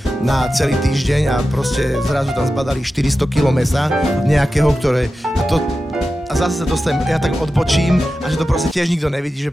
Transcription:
0.05 0.37 A#2 medium
0.05 0.24 G#3 medium
0.05 0.25 C4 medium
0.05 0.25 D#4 medium
0.05 0.25 G4 medium
0.05 kick soft
0.05 snare medium
0.05 hi-hat pedal medium
0.26 0.39 D#5 medium
0.26 snare soft
0.38 0.71 C3 medium
0.38 0.61 F5 medium
0.38 brush sweep soft
0.38 kick soft
0.38 snare soft
0.62 0.69 D#5 medium
0.71 1.04 F2 medium
0.71 0.90 G#3 medium
0.71 0.91 C4 medium
0.71 0.91 D#4 medium
0.71 0.91 G4 medium
0.71 kick soft
0.71 snare medium
0.71 hi-hat pedal medium
0.94 snare soft
1.05 1.37 G#1 medium
1.05 brush sweep soft
1.05 kick soft
1.05 snare soft
1.26 1.37 A#3 medium
1.26 1.37 C4 medium
1.26 1.37 D#4 medium
1.26 1.38 G4 medium
1.38 1.70 C2 medium
1.38 kick soft
1.38 snare medium
1.38 hi-hat pedal medium
1.62 1.72 B4 medium
1.71 2.03 A#1 medium
1.71 1.93 C5 medium
1.71 brush sweep soft
1.71 kick soft
1.71 snare soft
1.94 2.05 C#5 medium
2.04 2.36 G#1 medium
2.04 kick soft
2.04 snare medium
2.04 hi-hat pedal medium
2.08 2.27 D#5 medium
2.26 2.58 F5 medium
2.26 snare soft
2.37 2.69 G1 medium
2.37 2.56 A#3 medium
2.37 2.57 D4 medium
2.37 2.57 F4 medium
2.37 2.57 A4 medium
2.37 brush sweep soft
2.37 kick soft
2.37 snare soft
2.70 3.02 A#1 medium
2.70 kick soft
2.70 snare medium
2.70 hi-hat pedal medium
3.03 3.35 C2 medium
3.03 brush sweep soft
3.03 kick soft
3.03 snare soft
3.35 3.69 E2 medium
3.35 3.55 A#3 medium
3.35 3.55 D4 medium
3.35 3.55 E4 medium
3.35 3.56 A4 medium
3.35 kick soft
3.35 snare medium
3.35 hi-hat pedal medium
3.59 snare soft
3.69 4.01 F2 medium
3.69 brush sweep medium
3.69 kick soft
3.69 snare soft
3.89 4.01 C4 medium
3.89 4.01 D4 medium
3.89 4.01 G4 medium
3.89 4.02 A4 medium
3.89 4.03 C5 medium
3.89 4.03 D5 medium
3.89 4.02 G5 loud
4.03 4.35 G2 medium
4.03 4.55 F4 medium
4.03 4.55 C5 medium
4.03 4.55 D5 medium
4.03 4.55 F5 medium
4.03 kick soft
4.03 snare medium
4.03 hi-hat pedal medium
4.36 4.68 A2 medium
4.36 brush sweep medium
4.36 kick soft
4.36 snare soft
4.59 5.00 E4 medium
4.59 5.00 E5 medium
4.68 5.01 B2 medium
4.68 kick soft
4.68 snare medium
4.68 hi-hat pedal soft
5.02 5.34 A#2 medium
5.02 brush sweep soft
5.02 kick soft
5.02 snare soft
5.24 5.35 A4 medium
5.24 5.35 A5 loud
5.35 5.67 F2 medium
5.35 kick soft
5.35 snare medium
5.35 hi-hat pedal medium
5.39 5.56 G#4 medium
5.39 5.88 D5 medium
5.39 5.88 F5 medium
5.39 5.88 G#5 medium
5.56 5.99 B3 medium
5.56 5.99 D4 medium
5.56 5.91 F4 medium
5.56 5.99 G#4 medium
5.56 snare soft
5.68 6.00 D2 medium
5.68 brush sweep soft
5.68 kick soft
5.68 snare soft
5.93 6.32 F4 medium
5.93 6.33 B4 medium
5.93 6.33 D5 medium
5.93 6.33 F5 medium
6.01 6.21 F2 medium
6.01 kick soft
6.01 snare medium
6.01 hi-hat pedal medium
6.22 muted upright bass stroke soft
6.33 6.66 D#2 medium
6.33 6.83 A#3 medium
6.33 6.84 D4 medium
6.33 6.84 F4 medium
6.33 6.84 G4 medium
6.33 brush sweep soft
6.33 kick soft
6.33 snare soft
6.66 6.99 D2 medium
6.66 kick soft
6.66 snare medium
6.66 hi-hat pedal medium
6.71 6.90 G#5 medium
6.88 7.01 F#5 medium
6.88 snare soft
6.99 7.32 C2 medium
6.99 brush sweep soft
6.99 kick soft
6.99 snare soft
7.05 7.53 G5 medium
7.21 7.32 A#3 medium
7.21 7.32 D4 medium
7.21 7.32 F4 medium
7.21 7.32 G4 medium
7.33 7.65 A#1 medium
7.33 kick soft
7.33 snare medium
7.33 hi-hat pedal medium
7.57 7.67 F5 medium
7.66 7.98 C#2 medium
7.66 7.86 A#3 medium
7.66 7.86 C#4 medium
7.66 7.86 E4 medium
7.66 7.86 G#4 medium
7.66 brush sweep medium
7.66 kick soft
7.66 snare soft
7.71 7.89 E5 medium
7.90 8.00 D#5 loud
7.99 8.31 D#2 medium
7.99 8.21 C#5 medium
7.99 kick soft
7.99 snare medium
7.99 hi-hat pedal medium
8.20 8.33 C5 medium
8.20 snare soft
8.32 8.64 E2 medium
8.32 brush sweep soft
8.32 kick soft
8.32 snare soft
8.37 8.71 A#4 medium
8.53 8.64 A#3 medium
8.53 8.64 C#4 medium
8.53 8.64 E4 medium
8.53 8.64 G#4 medium
8.65 8.71 F#2 medium
8.65 kick soft
8.65 snare medium
8.65 hi-hat pedal medium

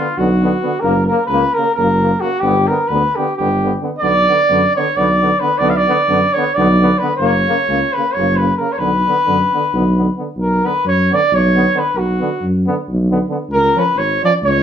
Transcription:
0.00 0.19 F4 medium
0.17 0.54 B1 medium
0.17 0.29 D3 medium
0.17 0.29 B3 medium
0.17 0.82 F#4 medium
0.43 0.51 D3 medium
0.43 0.51 B3 medium
0.63 0.71 D3 medium
0.63 0.71 B3 medium
0.80 1.09 F#1 medium
0.80 0.93 C#3 medium
0.80 0.94 A#3 medium
0.80 1.06 A#4 medium
1.06 1.18 C#3 medium
1.06 1.25 A#4 medium
1.10 1.19 A#3 medium
1.26 1.41 C#3 medium
1.26 1.55 B4 medium
1.30 1.45 C#2 medium
1.30 1.42 A#3 medium
1.54 1.66 C#3 medium
1.54 1.74 A#4 medium
1.58 1.67 A#3 medium
1.75 2.13 F#1 loud
1.75 1.88 C#3 medium
1.75 1.88 A#3 medium
1.75 2.22 A#4 medium
2.01 2.09 C#3 medium
2.01 2.11 A#3 medium
2.21 2.30 C#3 medium
2.21 2.31 A#3 medium
2.21 2.41 F#4 medium
2.40 2.68 G1 medium
2.40 2.53 D3 medium
2.40 2.54 B3 medium
2.40 2.69 G4 medium
2.67 2.78 D3 medium
2.67 2.79 B3 medium
2.67 2.90 A#4 medium
2.88 3.05 D2 medium
2.88 3.01 D3 medium
2.88 3.17 B4 medium
2.92 3.03 B3 medium
3.16 3.26 D3 medium
3.16 3.27 B3 medium
3.16 3.36 G4 medium
3.37 3.74 G1 medium
3.37 3.49 D3 medium
3.37 3.49 B3 medium
3.37 3.73 G4 medium
3.63 3.70 D3 medium
3.63 3.72 B3 medium
3.81 3.89 D3 medium
3.81 3.91 B3 soft
3.99 4.29 B1 medium
3.99 4.12 D3 medium
3.99 4.13 B3 medium
3.99 4.72 D5 loud
4.29 4.37 D3 medium
4.29 4.37 B3 medium
4.49 4.65 F#2 medium
4.49 4.62 D3 medium
4.49 4.60 B3 medium
4.76 4.86 D3 medium
4.76 4.85 B3 medium
4.76 4.98 C#5 medium
4.97 5.32 B1 medium
4.97 5.07 D3 medium
4.97 5.07 B3 medium
4.97 5.41 D5 loud
5.22 5.30 D3 medium
5.22 5.30 B3 medium
5.40 5.49 D3 medium
5.40 5.50 B3 medium
5.40 5.59 B4 medium
5.58 5.87 B1 medium
5.58 5.71 D3 medium
5.58 5.71 D5 medium
5.62 5.73 B3 medium
5.70 5.78 F5 medium
5.77 6.35 D5 loud
5.88 5.97 D3 medium
5.88 5.96 B3 medium
6.08 6.24 F#2 medium
6.08 6.20 D3 medium
6.08 6.20 B3 medium
6.33 6.44 D3 medium
6.33 6.45 B3 medium
6.33 6.56 C#5 medium
6.54 6.92 B1 loud
6.54 6.67 D3 medium
6.54 7.00 D5 medium
6.59 6.68 B3 medium
6.81 6.89 D3 medium
6.81 6.89 B3 medium
6.98 7.10 D3 medium
6.98 7.10 B3 medium
6.98 7.16 B4 medium
7.17 7.46 F#1 medium
7.17 7.94 C#5 medium
7.21 7.32 C#3 medium
7.21 7.32 A#3 medium
7.48 7.57 C#3 medium
7.48 7.56 A#3 medium
7.68 7.83 C#2 medium
7.68 7.80 C#3 medium
7.68 7.80 A#3 medium
7.93 8.04 C#3 medium
7.93 8.15 B4 medium
7.98 8.06 A#3 medium
8.13 8.51 F#1 medium
8.13 8.27 C#3 medium
8.13 8.26 A#3 medium
8.13 8.38 C#5 medium
8.37 8.48 A#3 medium
8.37 8.56 B4 medium
8.41 8.49 C#3 medium
8.57 8.68 C#3 medium
8.57 8.67 A#3 medium
8.57 8.74 A#4 medium
8.72 8.80 C#5 medium
8.78 9.05 B1 medium
8.78 8.91 D3 medium
8.78 8.91 B3 medium
8.78 10.17 B4 medium
9.07 9.15 D3 medium
9.07 9.16 B3 medium
9.26 9.42 F#2 medium
9.26 9.37 D3 medium
9.26 9.39 B3 medium
9.53 9.62 D3 medium
9.53 9.62 B3 medium
9.74 10.08 B1 medium
9.74 9.84 D3 medium
9.74 9.84 B3 medium
9.97 10.07 D3 medium
9.97 10.05 B3 medium
10.18 10.26 D3 medium
10.18 10.25 B3 soft
10.37 10.63 B1 medium
10.37 10.67 A#4 medium
10.64 10.73 D3 medium
10.64 10.72 B3 medium
10.64 10.85 B4 medium
10.85 11.11 F#2 medium
10.85 11.15 C#5 loud
11.11 11.20 D3 medium
11.11 11.19 B3 soft
11.11 11.36 D5 loud
11.32 11.66 B1 loud
11.32 11.80 C#5 loud
11.55 11.63 D3 medium
11.55 11.64 B3 medium
11.74 11.82 D3 medium
11.74 11.83 B3 medium
11.79 11.99 B4 medium
11.94 12.20 B1 medium
11.94 12.49 F#4 medium
12.20 12.29 D3 medium
12.20 12.28 B3 medium
12.42 12.67 F#2 medium
12.67 12.76 D3 medium
12.67 12.75 B3 medium
12.88 13.22 B1 medium
13.11 13.19 D3 medium
13.11 13.19 B3 medium
13.29 13.37 D3 medium
13.29 13.38 B3 medium
13.49 13.75 C#2 medium
13.49 13.80 A#4 loud
13.75 13.84 F3 medium
13.75 13.84 C#4 medium
13.75 13.99 B4 medium
13.95 14.21 G#1 medium
13.95 14.24 C#5 medium
14.24 14.31 F3 medium
14.24 14.32 C#4 medium
14.24 14.33 D5 medium
14.42 14.62 C#2 loud
14.42 14.62 C#5 loud

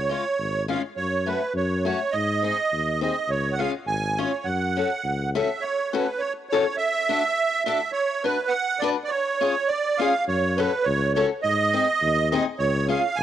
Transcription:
0.00 0.18 C#2 medium
0.00 0.66 C#5 medium
0.09 0.22 G#3 medium
0.09 0.23 C#4 soft
0.09 0.23 F4 medium
0.38 0.76 G#1 medium
0.68 0.81 G#3 medium
0.68 0.81 C#4 medium
0.68 0.82 F4 medium
0.68 0.82 F5 medium
0.97 1.35 F#2 medium
0.97 1.29 C#5 medium
1.26 1.39 A3 medium
1.26 1.40 C#4 medium
1.26 1.40 F#4 medium
1.26 1.53 B4 medium
1.55 1.93 F#2 loud
1.55 1.84 C#5 medium
1.85 1.98 A3 medium
1.85 1.98 C#4 medium
1.85 1.99 F#4 medium
1.85 2.15 C#5 medium
2.12 2.52 G#2 medium
2.12 3.00 D#5 loud
2.42 2.56 C4 soft
2.42 2.56 D#4 soft
2.42 2.57 G#4 medium
2.72 3.10 D#2 medium
3.01 3.14 C4 medium
3.01 3.15 D#4 medium
3.01 3.15 G#4 medium
3.01 3.30 D#5 medium
3.28 3.66 C#2 medium
3.28 3.54 C#5 loud
3.53 3.60 F#5 medium
3.59 3.72 C#4 medium
3.59 3.73 F4 medium
3.59 3.73 G#4 medium
3.59 3.72 F5 loud
3.87 4.25 G#1 medium
3.87 4.19 G#5 loud
4.18 4.31 C#4 medium
4.18 4.31 F4 medium
4.18 4.31 G#4 medium
4.18 4.46 C#5 medium
4.44 4.83 F#2 medium
4.44 5.30 F#5 medium
4.77 4.89 C#4 medium
4.77 4.90 F#4 soft
4.77 4.90 A4 medium
5.04 5.42 C#2 medium
5.35 5.47 C#4 medium
5.35 5.48 F#4 medium
5.35 5.48 A4 medium
5.35 5.63 E5 medium
5.61 5.93 C#5 medium
5.93 6.06 C#4 medium
5.93 6.06 F#4 medium
5.93 6.06 A4 medium
5.93 6.21 B4 medium
6.19 6.33 C#5 medium
6.49 6.65 A4 medium
6.49 6.76 C#5 medium
6.53 6.64 C#4 medium
6.53 6.65 F#4 medium
6.77 7.63 E5 loud
7.09 7.22 D4 medium
7.09 7.22 F#4 medium
7.09 7.22 A4 medium
7.65 7.79 D4 medium
7.65 7.79 F#4 medium
7.65 7.80 A4 loud
7.65 7.91 E5 medium
7.92 8.25 C#5 loud
8.24 8.37 D4 medium
8.24 8.37 F#4 medium
8.24 8.53 B4 medium
8.24 8.38 B4 medium
8.48 8.82 F#5 loud
8.79 8.95 D4 medium
8.79 8.95 F#4 medium
8.79 8.90 D5 medium
8.84 8.96 B4 medium
9.04 9.10 D5 medium
9.09 9.70 C#5 loud
9.41 9.53 C#4 medium
9.41 9.54 F4 medium
9.41 9.54 G#4 medium
9.68 10.00 D5 loud
9.98 10.12 C#4 medium
9.98 10.12 F4 medium
9.98 10.13 G#4 medium
9.98 10.24 F5 loud
10.28 10.66 F#2 medium
10.28 10.59 C#5 loud
10.57 10.70 C#4 medium
10.57 10.71 F#4 medium
10.57 10.71 A4 medium
10.57 10.86 B4 medium
10.83 11.24 C#2 loud
10.83 11.12 C#5 loud
11.14 11.29 C#4 medium
11.14 11.29 F#4 medium
11.14 11.29 A4 medium
11.14 11.27 C#5 loud
11.43 11.82 G#2 medium
11.43 12.29 D#5 loud
11.74 11.86 C4 medium
11.74 11.86 D#4 medium
11.74 11.87 G#4 medium
12.01 12.39 D#2 loud
12.31 12.44 C4 medium
12.31 12.45 D#4 medium
12.31 12.45 G#4 medium
12.31 12.43 D#5 loud
12.59 12.97 C#2 loud
12.59 12.87 C#5 loud
12.88 13.02 C#4 medium
12.88 13.02 F4 medium
12.88 13.02 G#4 medium
12.88 13.18 F5 medium
13.16 13.23 G#1 loud
13.16 13.23 G#5 loud

